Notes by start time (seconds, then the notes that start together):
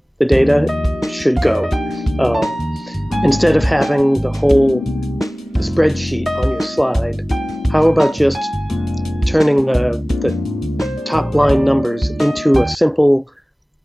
0.31 D#2 F3 A#3 D#4 F4 G4, kick, closed hi-hat
0.49 closed hi-hat
0.67 D#5, closed hi-hat
0.84 kick, closed hi-hat
1.02 snare
1.19 muted fingered electric bass stroke, closed hi-hat
1.36 F2 F5, kick, open hi-hat
1.45 D#5
1.54 D5, closed hi-hat
1.64 D#5
1.71 F3 A#3 D4 D#4 G4 G5, kick, closed hi-hat
1.89 muted fingered electric bass stroke, snare, closed hi-hat
2.06 D2, kick, closed hi-hat
2.24 closed hi-hat
2.34 A5
2.42 A#5, muted fingered electric bass stroke, snare
2.59 D#2, closed hi-hat
2.76 closed hi-hat
2.94 G1, closed hi-hat
3.10 G#1 G3 G#3 A#3 C4 D#4 G#5, closed hi-hat
3.28 closed hi-hat
3.46 closed hi-hat
3.63 kick, closed hi-hat
3.81 G5, snare
3.98 muted fingered electric bass stroke, closed hi-hat
4.15 G#1, closed hi-hat
4.33 snare, closed hi-hat
4.49 G#3 A#3 B3 D#4 G4, kick, closed hi-hat
4.56 C4
4.68 muted fingered electric bass stroke, closed hi-hat
4.86 C2, closed hi-hat
5.02 closed hi-hat
5.21 snare
5.38 closed hi-hat
5.54 F1 G3 A3 C4 D#4 F4, kick, open hi-hat
5.73 closed hi-hat
5.89 closed hi-hat
6.07 closed hi-hat
6.25 D#5, closed hi-hat
6.43 kick, closed hi-hat
6.60 snare
6.77 muted fingered electric bass stroke, closed hi-hat
6.94 G1, kick, closed hi-hat
7.13 closed hi-hat
7.29 G3 A3 C4 D#4 F4 G5, kick, closed hi-hat
7.48 muted fingered electric bass stroke, snare, closed hi-hat
7.65 A1, kick, closed hi-hat
7.83 closed hi-hat
8.00 A#5, snare
8.18 F1, closed hi-hat
8.34 G#5, closed hi-hat
8.53 G1, closed hi-hat
8.69 F1 G#3 A#3 C4 C#4 F4, closed hi-hat
8.77 D4
8.87 closed hi-hat
9.05 closed hi-hat
9.22 kick, closed hi-hat
9.40 snare
9.58 muted fingered electric bass stroke, closed hi-hat
9.74 D2, kick, closed hi-hat
9.93 closed hi-hat
10.09 G#3 A#3 C4 D4 F4, kick, closed hi-hat
10.27 F2, snare, closed hi-hat
10.45 G#2, closed hi-hat
10.62 D2, closed hi-hat
10.79 C2 C5, snare
10.97 G#4 D5, closed hi-hat
11.13 A#1 G4 C5, closed hi-hat
11.32 G#1 D4 G#4, closed hi-hat
11.43 D#5
11.49 D#2 G3 A#3 D#4 F4 D5, kick, closed hi-hat
11.85 closed hi-hat
12.02 D2, kick
12.19 D#5, snare, closed hi-hat
12.37 muted fingered electric bass stroke
12.54 D#2 G5, kick, closed hi-hat